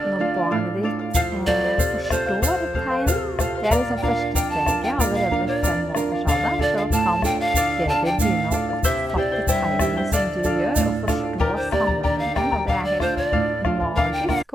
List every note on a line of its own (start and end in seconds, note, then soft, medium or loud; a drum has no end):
0.00 0.49 D3 medium
0.00 0.18 A4 medium
0.00 0.19 D5 medium
0.00 0.79 D5 medium
0.00 0.19 F5 medium
0.19 0.70 A3 soft
0.19 0.71 D4 soft
0.19 0.71 F4 medium
0.19 0.35 A4 medium
0.19 0.35 D5 medium
0.19 0.34 F5 medium
0.35 0.50 D5 soft
0.35 0.51 F5 soft
0.51 1.13 A2 medium
0.51 0.82 A4 medium
0.51 0.83 D5 medium
0.51 0.83 F5 medium
0.83 1.08 A3 soft
0.83 1.09 D4 soft
0.83 1.09 F4 medium
0.83 0.99 A4 medium
0.83 0.99 D5 medium
0.83 0.98 F5 medium
0.99 1.15 D5 soft
0.99 1.15 F5 medium
1.14 1.77 F3 medium
1.14 1.46 A4 medium
1.14 1.46 C5 medium
1.14 1.22 F5 loud
1.14 1.47 F5 medium
1.14 bombo low medium
1.14 shaker medium
1.46 1.98 C4 medium
1.46 1.98 F4 soft
1.46 1.63 A4 medium
1.46 1.99 A4 medium
1.46 1.62 C5 medium
1.46 2.04 D5 loud
1.46 1.61 F5 medium
1.46 bombo low medium
1.62 1.78 C5 soft
1.62 1.78 F5 soft
1.78 2.41 C3 medium
1.78 2.09 A4 medium
1.78 2.10 C5 medium
1.78 2.10 F5 medium
1.78 bombo low medium
1.78 shaker loud
2.04 2.12 D5 medium
2.10 2.63 C4 soft
2.10 2.63 F4 soft
2.10 2.27 A4 medium
2.10 2.63 A4 soft
2.10 2.43 C5 medium
2.10 2.26 C5 medium
2.10 2.25 F5 medium
2.10 bombo rim medium
2.10 bombo low medium
2.10 shaker medium
2.26 2.41 C5 soft
2.26 2.42 F5 soft
2.42 3.05 F3 medium
2.42 2.72 A4 medium
2.42 2.74 C5 medium
2.42 3.36 C5 medium
2.42 2.74 F5 medium
2.42 bombo low medium
2.42 shaker loud
2.74 3.27 C4 soft
2.74 3.27 F4 soft
2.74 2.90 A4 medium
2.74 3.27 A4 soft
2.74 2.90 C5 medium
2.74 2.89 F5 medium
2.74 bombo low medium
2.90 3.06 C5 soft
2.90 3.07 F5 medium
3.06 3.69 C3 medium
3.06 3.38 A4 medium
3.06 3.38 C5 medium
3.06 3.39 F5 medium
3.06 bombo low medium
3.06 shaker loud
3.39 3.65 C4 soft
3.39 3.65 F4 soft
3.39 3.55 A4 medium
3.39 3.65 A4 medium
3.39 3.55 C5 medium
3.39 3.54 F5 medium
3.39 bombo rim medium
3.39 bombo low medium
3.39 shaker medium
3.55 3.72 C5 soft
3.55 3.71 F5 medium
3.64 3.73 F5 medium
3.71 4.33 A#2 medium
3.71 4.01 A#4 medium
3.71 3.98 D5 medium
3.71 4.02 D5 medium
3.71 4.02 F5 medium
3.71 bombo low medium
3.71 shaker loud
3.97 4.05 G5 medium
4.02 4.54 D4 soft
4.02 4.54 F4 soft
4.02 4.19 A#4 medium
4.02 4.54 A#4 medium
4.02 4.19 D5 medium
4.02 4.17 F5 medium
4.02 4.34 F5 medium
4.02 bombo low medium
4.19 4.34 D5 soft
4.19 4.35 F5 soft
4.35 4.97 F2 medium
4.35 4.66 A#4 medium
4.35 4.66 D5 medium
4.35 4.67 F5 medium
4.35 4.52 G5 medium
4.35 bombo low medium
4.35 shaker loud
4.50 4.83 A5 loud
4.66 5.19 D4 medium
4.66 5.19 F4 soft
4.66 4.83 A#4 medium
4.66 5.19 A#4 medium
4.66 4.83 D5 medium
4.66 4.81 F5 medium
4.66 bombo rim soft
4.66 bombo low medium
4.66 shaker medium
4.83 4.99 D5 soft
4.83 4.99 F5 soft
4.83 4.91 G5 loud
4.99 5.61 A#2 medium
4.99 5.30 A#4 medium
4.99 5.31 D5 medium
4.99 5.32 F5 medium
4.99 bombo low medium
4.99 shaker loud
5.15 5.45 F5 medium
5.31 5.83 D4 soft
5.31 5.83 F4 soft
5.31 5.47 A#4 medium
5.31 5.83 A#4 medium
5.31 5.47 D5 medium
5.31 5.46 F5 medium
5.31 bombo low soft
5.47 5.92 D5 medium
5.47 5.62 D5 soft
5.47 5.62 F5 medium
5.62 6.25 F2 medium
5.62 5.94 A#4 medium
5.62 5.95 D5 medium
5.62 5.95 F5 medium
5.62 bombo low medium
5.62 shaker medium
5.95 6.21 D4 soft
5.95 6.21 F4 soft
5.95 6.11 A#4 soft
5.95 6.21 A#4 medium
5.95 6.12 D5 medium
5.95 6.10 F5 medium
5.95 bombo rim medium
5.95 shaker medium
6.12 6.27 D5 soft
6.12 6.27 F5 medium
6.27 6.90 D3 medium
6.27 6.58 A4 medium
6.27 6.59 D5 medium
6.27 6.60 F5 medium
6.27 6.63 F5 medium
6.27 bombo low medium
6.27 shaker medium
6.59 7.11 D4 soft
6.59 7.11 F4 soft
6.59 6.75 A4 medium
6.59 7.11 A4 soft
6.59 6.75 D5 medium
6.59 6.77 D5 medium
6.59 6.74 F5 medium
6.59 bombo low medium
6.75 6.91 D5 soft
6.75 6.91 F5 medium
6.75 6.83 F5 medium
6.90 7.54 A2 medium
6.90 7.23 A4 medium
6.90 7.24 D5 medium
6.90 7.24 F5 medium
6.90 7.22 A5 medium
6.90 bombo low medium
6.90 shaker loud
7.22 7.74 D4 soft
7.22 7.75 F4 soft
7.22 7.40 A4 soft
7.22 7.75 A4 medium
7.22 7.40 D5 medium
7.22 7.39 F5 medium
7.22 7.39 G5 loud
7.22 bombo rim soft
7.22 bombo low medium
7.22 shaker medium
7.40 7.56 D5 soft
7.40 7.56 F5 soft
7.40 7.90 F5 loud
7.54 8.18 D3 medium
7.54 7.88 A4 medium
7.54 7.88 D5 medium
7.54 7.88 F5 medium
7.54 bombo low medium
7.54 shaker loud
7.86 8.39 D4 soft
7.86 8.39 F4 soft
7.86 8.39 A4 medium
7.86 8.04 A4 medium
7.86 8.05 D5 medium
7.86 8.07 A5 loud
7.86 bombo low medium
7.91 8.04 F5 medium
8.05 8.20 D5 soft
8.05 8.20 F5 soft
8.05 8.20 G5 medium
8.18 8.82 A2 medium
8.18 8.51 A4 medium
8.18 8.52 D5 medium
8.18 8.65 F5 medium
8.18 8.52 F5 medium
8.18 bombo low medium
8.18 shaker medium
8.51 8.77 D4 soft
8.51 8.77 F4 soft
8.51 8.78 A4 medium
8.51 8.68 A4 medium
8.51 8.69 D5 medium
8.51 8.68 F5 medium
8.51 bombo low medium
8.51 shaker medium
8.69 8.84 D5 soft
8.69 8.84 F5 medium
8.83 9.46 C3 medium
8.83 9.16 E4 medium
8.83 9.16 G4 medium
8.83 9.16 C5 medium
8.83 9.15 E5 medium
8.83 9.08 E5 medium
8.83 9.16 G5 medium
8.83 bombo low medium
8.83 shaker medium
9.09 9.19 E5 medium
9.15 9.67 C4 soft
9.15 9.67 E4 soft
9.15 9.32 E4 medium
9.15 9.68 G4 medium
9.15 9.31 C5 medium
9.15 9.51 D5 medium
9.15 9.32 E5 medium
9.15 9.31 G5 medium
9.15 bombo low medium
9.32 9.48 E4 soft
9.32 9.48 C5 medium
9.32 9.48 G5 medium
9.47 10.10 G2 medium
9.47 9.80 E4 medium
9.47 9.80 G4 medium
9.47 9.80 C5 medium
9.47 9.79 E5 medium
9.47 10.15 E5 medium
9.47 9.80 G5 medium
9.47 bombo low medium
9.47 shaker loud
9.79 10.05 C4 medium
9.79 10.05 E4 soft
9.79 9.96 E4 medium
9.79 10.06 G4 medium
9.79 9.97 C5 medium
9.79 9.96 E5 medium
9.79 9.96 G5 medium
9.79 bombo rim medium
9.79 bombo low medium
9.79 shaker medium
9.97 10.12 E4 soft
9.97 10.13 C5 soft
9.97 10.12 G5 medium
10.12 10.74 D3 medium
10.12 10.43 A4 medium
10.12 10.44 D5 medium
10.12 11.09 D5 medium
10.12 10.45 F5 medium
10.12 bombo low medium
10.12 shaker medium
10.43 10.95 D4 soft
10.43 10.95 F4 soft
10.43 10.96 A4 medium
10.43 10.60 A4 medium
10.43 10.60 D5 medium
10.43 10.59 F5 medium
10.43 bombo low soft
10.43 shaker medium
10.60 10.76 D5 soft
10.60 10.76 F5 soft
10.76 11.38 A2 medium
10.76 11.07 A4 medium
10.76 11.07 D5 medium
10.76 11.08 F5 medium
10.76 bombo low medium
10.76 shaker medium
11.08 11.34 D4 soft
11.08 11.34 F4 soft
11.08 11.24 A4 medium
11.08 11.34 A4 medium
11.08 11.23 D5 medium
11.08 11.22 F5 medium
11.08 bombo rim medium
11.08 bombo low medium
11.08 shaker medium
11.23 11.39 D5 soft
11.23 11.39 F5 soft
11.39 12.03 D3 medium
11.39 11.72 G4 medium
11.39 11.58 A#4 medium
11.39 11.70 A#4 medium
11.39 11.71 D5 medium
11.39 11.70 G5 medium
11.39 11.71 A#5 medium
11.39 bombo low medium
11.56 11.71 C5 medium
11.71 12.24 A#3 soft
11.71 12.24 D4 soft
11.71 12.24 G4 medium
11.71 11.88 A#4 medium
11.71 12.02 D5 medium
11.71 11.87 D5 medium
11.71 11.88 G5 medium
11.71 11.86 A#5 medium
11.71 bombo rim medium
11.71 bombo low medium
11.87 12.02 A#4 soft
11.87 12.03 D5 soft
11.87 12.03 A#5 medium
11.87 bombo low medium
12.03 12.67 D3 medium
12.03 12.36 G4 medium
12.03 12.35 A#4 medium
12.03 12.18 D5 medium
12.03 12.35 D5 medium
12.03 12.34 G5 medium
12.03 12.36 A#5 medium
12.03 bombo low medium
12.19 12.37 F5 medium
12.35 12.62 A#3 soft
12.35 12.62 D4 soft
12.35 12.62 G4 soft
12.35 12.52 A#4 medium
12.35 12.51 D5 medium
12.35 12.52 G5 medium
12.35 12.67 G5 medium
12.35 12.51 A#5 medium
12.35 bombo rim medium
12.35 bombo low soft
12.52 12.68 A#4 soft
12.52 12.68 D5 soft
12.52 12.68 A#5 soft
12.52 bombo low soft
12.67 13.31 D3 medium
12.67 12.99 A4 medium
12.67 13.00 D5 medium
12.67 12.83 F5 medium
12.67 13.01 F5 medium
12.67 bombo low medium
12.85 13.02 D5 medium
13.00 13.52 A3 soft
13.00 13.52 D4 soft
13.00 13.53 F4 medium
13.00 13.17 A4 medium
13.00 13.17 C5 medium
13.00 13.17 D5 medium
13.00 13.15 F5 medium
13.00 bombo rim soft
13.00 bombo low soft
13.17 13.62 D5 medium
13.17 13.31 D5 soft
13.17 13.32 F5 medium
13.17 bombo low soft
13.32 13.95 A2 medium
13.32 13.63 A4 medium
13.32 13.64 D5 medium
13.32 13.64 F5 medium
13.32 bombo low medium
13.64 13.91 A3 soft
13.64 13.91 D4 soft
13.64 13.92 F4 medium
13.64 13.81 A4 medium
13.64 13.80 D5 medium
13.64 13.79 F5 medium
13.64 bombo rim medium
13.64 bombo low medium
13.80 13.96 D5 soft
13.80 13.96 F5 soft
13.80 bombo low medium
13.96 14.43 D3 medium
13.96 14.27 A#4 medium
13.96 14.28 D5 medium
13.96 14.12 F5 medium
13.96 14.29 F5 medium
13.96 bombo low medium
14.13 14.27 G5 medium
14.28 14.43 A#3 soft
14.28 14.43 D4 soft
14.28 14.43 F4 medium
14.28 14.43 A#4 medium
14.28 14.43 D5 medium
14.28 14.43 F5 loud
14.28 14.43 F5 medium
14.28 bombo rim medium
14.28 bombo low medium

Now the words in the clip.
når barnet ditt eh, forstår tegn, det er liksom første steget. Allerede ved fem måneders alder så kan babyer begynne å oppfatte tegnene som du gjør, og forstå sammenhengen, og det er helt magisk